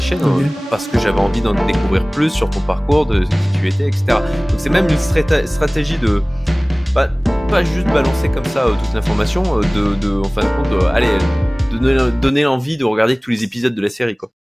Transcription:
Already playing: sub bass C2, upright piano A#3 E4 G4 C5, synth texture D5, riser
0.94 sub bass G1, upright piano G3 A#3 F4 A4, kick, closed hi-hat
1.17 snare
1.34 closed hi-hat
1.54 upright piano G3 A#3, snare
1.58 upright piano F4 A4
1.73 sub bass A#1, snare, closed hi-hat
1.95 kick
2.13 closed hi-hat
2.34 sub bass G1
2.52 closed hi-hat
2.91 kick, closed hi-hat
3.13 kick
3.31 sub bass G2, snare, open hi-hat
3.54 snare
3.71 closed hi-hat
3.92 closed hi-hat
4.09 sub bass F1, upright piano F3 D4 E4 C5, closed hi-hat
4.33 snare
4.49 kick, closed hi-hat
4.69 upright piano F3 D4, snare
4.73 upright piano E4 C5
4.89 sub bass A1, snare, closed hi-hat
5.11 kick
5.28 kick, closed hi-hat
5.50 sub bass F1
5.68 closed hi-hat
5.91 snare
6.07 kick, closed hi-hat
6.47 sub bass C2, snare, closed hi-hat
6.70 snare
6.86 sub bass C2, closed hi-hat
7.08 sub bass F1
7.25 sub bass A1, upright piano G3 C4 E4 A4, kick, closed hi-hat
7.49 snare
7.65 closed hi-hat
7.86 upright piano G3 C4 E4, snare
7.92 upright piano A4
8.05 sub bass C2, snare, closed hi-hat
8.27 kick
8.44 snare, open hi-hat
8.66 sub bass A1, snare
8.84 closed hi-hat
9.05 snare, open hi-hat
9.25 snare
9.45 closed hi-hat
9.62 sub bass E1, snare, open hi-hat
9.86 snare
10.02 closed hi-hat
10.24 closed hi-hat
10.41 sub bass A#1, upright piano C4 D4 A4 A#4, closed hi-hat
10.65 snare
10.81 kick, closed hi-hat
11.01 upright piano C4 A4, snare
11.05 upright piano D4 A#4
11.20 sub bass D2, snare, closed hi-hat
11.42 kick
11.59 kick, closed hi-hat
11.81 sub bass A#1
11.99 closed hi-hat
12.23 snare

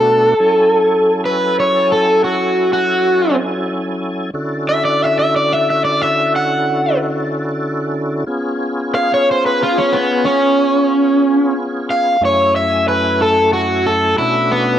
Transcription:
Already playing: tonewheel organ B2 A3 B3 D4 F#4, overdriven electric guitar A4
0.40 tonewheel organ F#3 C#4 E4 A4 G#5
1.25 overdriven electric guitar B4
1.60 overdriven electric guitar C#5
1.92 overdriven electric guitar A4
2.24 overdriven electric guitar F#4
2.73 overdriven electric guitar F#4
4.34 tonewheel organ D3 C#4 E4 F#4 A4
4.69 overdriven electric guitar E5
4.85 overdriven electric guitar D5
5.04 overdriven electric guitar E5
5.19 overdriven electric guitar E5
5.36 overdriven electric guitar D5
5.53 overdriven electric guitar E5
5.70 overdriven electric guitar E5
5.85 overdriven electric guitar D5
6.02 overdriven electric guitar E5
6.36 overdriven electric guitar F#5
8.26 tonewheel organ B3 C#4 F4 G#4
8.95 overdriven electric guitar F5
9.14 overdriven electric guitar C#5
9.31 overdriven electric guitar C5
9.46 overdriven electric guitar B4
9.63 overdriven electric guitar F4
9.78 overdriven electric guitar C#4
9.92 overdriven electric guitar B3
10.25 overdriven electric guitar C#4
11.91 overdriven electric guitar F5
12.21 tonewheel organ F#2 A3 C#4 E4 G#5
12.25 overdriven electric guitar C#5
12.56 overdriven electric guitar E5
12.88 overdriven electric guitar B4
13.22 overdriven electric guitar A4
13.53 overdriven electric guitar F#4
13.86 overdriven electric guitar A4
14.18 tonewheel organ B2 A3 C#4 D4 F#4, overdriven electric guitar E4
14.52 overdriven electric guitar B3

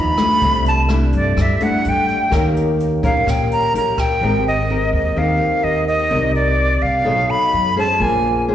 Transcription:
Already playing: upright bass D#2, nylon-string guitar G2 F3 B3 D#4, vibraphone F4 G4 B4 D#5
0.00 flute B5
0.17 nylon-string guitar A3 D4 E4, cross-stick, closed hi-hat
0.38 vibraphone G4 A4, kick, closed hi-hat
0.42 upright bass C2, nylon-string guitar C3, vibraphone D5 E5
0.65 flute A5, closed hi-hat
0.89 nylon-string guitar A3 D4 E4, cross-stick, closed hi-hat
1.13 upright bass G2, flute D5, closed hi-hat
1.37 upright bass G2, nylon-string guitar G3, kick, cross-stick, closed hi-hat
1.42 flute E5
1.60 nylon-string guitar A3 D4 E4, flute F#5, closed hi-hat
1.85 upright bass G2, closed hi-hat
1.89 flute G5
2.09 closed hi-hat
2.29 upright bass D#2, nylon-string guitar D#3 C#4 G4 A#4, vibraphone G4 A#4 C#5, kick, cross-stick, closed hi-hat
2.35 vibraphone F5
2.56 closed hi-hat
2.80 closed hi-hat
3.03 upright bass A#1, nylon-string guitar C#4 G4 A#4, flute F5, kick, closed hi-hat
3.27 upright bass A#1, nylon-string guitar A#2, flute G5, kick, cross-stick, closed hi-hat
3.49 vibraphone G4 A#4 C#5 F5, flute A#5, closed hi-hat
3.74 upright bass A#1, nylon-string guitar C#4 G4 A#4, flute A#5, closed hi-hat
3.98 flute G5, kick, cross-stick, closed hi-hat
4.18 upright bass G#1, vibraphone G4 A#4 C5
4.22 nylon-string guitar G#3 C4 G4 A#4, vibraphone D#5
4.48 flute D#5
4.70 nylon-string guitar C4 G4 A#4
4.93 upright bass D#2, flute D#5
5.16 upright bass D#2, nylon-string guitar D#3 C4 G4 A#4, flute F5
5.38 vibraphone G4 A#4 C5 D#5
5.64 upright bass D#2, flute D#5
5.88 flute D#5
6.07 upright bass C2, nylon-string guitar C4 D#4 A#4, vibraphone G4 A#4 D5
6.12 nylon-string guitar D5
6.35 flute D5
6.82 upright bass C2, flute F5
7.02 nylon-string guitar B3 D#4 A4 C#5, vibraphone F#4 A4
7.06 upright bass B1, vibraphone C#5 D#5
7.30 flute B5
7.53 upright bass F#2
7.76 nylon-string guitar C#4 G#4 C5, flute A5
7.96 upright bass A#1, nylon-string guitar A#3, vibraphone F4 G#4
8.00 vibraphone C5, flute G#5
8.48 nylon-string guitar C#4 G#4 C5

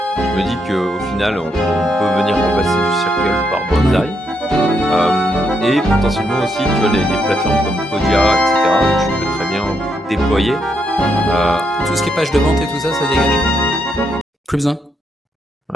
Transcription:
Already playing: bandoneon G#4 C5, violin G#5
0.16 upright bass C2, grand piano C2 C3 F3 G#3 C4 G#4, string section C4 F4 G#4, bandoneon C5 E5
0.44 grand piano F2 F3 G#3 C4 G#4, upright bass F2, string section C4 F4 G#4, bandoneon C5 F5
0.99 grand piano C2 C3 F3 G#3 C4 G#4, upright bass C2, string section C4 F4 G#4, violin G5
1.26 bandoneon G#3 C4, violin F5
1.43 bandoneon A#3 C#4
1.53 grand piano F2 F3 G#3 C4 G#4, upright bass F2, string section C4 F4 G#4, violin G#5
1.57 bandoneon G#3 C4
2.35 upright bass C2, grand piano C2 C3 F3 G#3 C4 G#4, string section C4 F4 G#4
2.62 upright bass F2, grand piano F2 F3 G#3 C4 G#4, string section C4 F4 G#4, bandoneon F4 G#4
3.15 grand piano C2 C3 F3 G#3 C4 G#4, upright bass C2, string section C4 F4 G#4, flute C5
3.69 upright bass D2, grand piano D2 D3 A3 C4 F#4, string section C4 D4 F#4, flute A4, violin F#5
4.27 bandoneon C4 E4
4.41 bandoneon B3 D4
4.50 grand piano A1 A2 D3 A3 C4 F#4, upright bass A1, string section C4 D4 F#4
4.55 bandoneon D4 F#4
4.67 bandoneon E4 G#4
4.77 upright bass D2, grand piano D2 D3 A3 C4 F#4, string section C4 D4 F#4, bandoneon F#4
4.82 bandoneon A4
5.30 upright bass A1, grand piano A2 D3 A3 C4, bandoneon A3 D4, string section C4 D4 F#4
5.34 grand piano A1 F#4
5.48 bandoneon C4 E4
5.61 bandoneon D4 F#4
5.76 bandoneon E4 G#4
5.83 grand piano G1 G2 D3 G3 A#3 G4, upright bass G1, string section A#3 D4 G4, violin G5
5.90 bandoneon G4 A#4
6.03 bandoneon D4 F4
6.15 bandoneon E4 G4
6.28 bandoneon F4 G#4
6.40 bandoneon D4 G4
6.54 bandoneon D4 F4
6.64 grand piano D2 D3 G3 A#3 G4, upright bass D2, string section A#3 D4 G4, bandoneon E4
6.68 bandoneon G4
6.82 bandoneon F4 G#4
6.91 grand piano G1 G2 D3 G3 A#3 G4, upright bass G1, string section A#3 D4 G4
6.96 bandoneon D4 G4
7.09 bandoneon D4 F4
7.22 bandoneon C4 E4
7.36 bandoneon F4 G#4
7.44 grand piano D2 D3 G3 A#3 G4, upright bass D2, string section A#3 D4 G4
7.49 bandoneon D4 G4
7.64 bandoneon D4 F4
7.78 bandoneon E4 G4
7.91 bandoneon D4 F4
7.99 grand piano C2 C3 E3 G3 C4 G4, upright bass C2, string section C4 E4 G4, violin C6
8.03 bandoneon C4 E4
8.56 violin A#5
8.80 upright bass G1, grand piano G1 G2 E3 G3 C4 G4, string section C4 E4 G4
9.07 grand piano C2 C3 E3 G3 C4 G4, upright bass C2, string section C4 E4 G4, bandoneon C4 E4, violin C6
9.24 bandoneon F4 G#4
9.37 bandoneon E4 G4
9.50 bandoneon C#4 F4
9.63 upright bass G1, grand piano G1 G2 E3 G3 C4 G4, string section C4 E4 G4, bandoneon C4 E4
9.79 bandoneon C#4 F4
9.91 bandoneon E4 G4
10.04 bandoneon C4 E4
10.17 upright bass C#2, grand piano C#2 C#3 F3 G#3 C#4 G#4, string section C#4 F4 G#4, bandoneon C#4 F4, violin G#5
10.33 bandoneon E4 G4
10.47 bandoneon F4 G#4
10.61 bandoneon G4 A#4
10.75 bandoneon F4 G#4
10.86 bandoneon E4 G4
10.98 upright bass G#1, grand piano G#1 G#2 F3 G#3 C#4 G#4, string section C#4 F4 G#4, bandoneon C#4 F4
11.14 bandoneon E4 G4
11.25 upright bass C#2, grand piano C#2 C#3 F3 G#3 C#4 G#4, string section C#4 F4 G#4, bandoneon G#4
11.30 bandoneon F4
11.79 grand piano G#1 G#2 F3 G#3 C#4 G#4, upright bass G#1, string section C#4 F4 G#4, flute C5, violin C6
12.06 flute C#5
12.27 flute G5
12.33 upright bass C#2, grand piano C#2 C#3 F3 A#3 C#4 G#4, string section A#3 C#4 G#4, flute F5, violin A#5
12.89 bandoneon C#4 F4
13.01 bandoneon F4 G#4
13.14 upright bass C#2, grand piano C#2 C#3 F3 A#3 C#4 G#4, string section A#3 C#4 G#4, bandoneon G4 A#4
13.29 bandoneon G#4 C5
13.41 upright bass C#2, grand piano C#2 C#3 F3 A#3 C#4 G#4, string section A#3 C#4 G#4, bandoneon A#4
13.45 bandoneon F4
13.57 bandoneon F4 G#4
13.71 bandoneon E4 G4
13.85 bandoneon C#4 F4
13.94 upright bass C#2, grand piano C#2 C#3 F3 A#3 C#4 G#4, string section A#3 C#4 G#4, bandoneon A#3 C#4
14.11 bandoneon C#4 F4

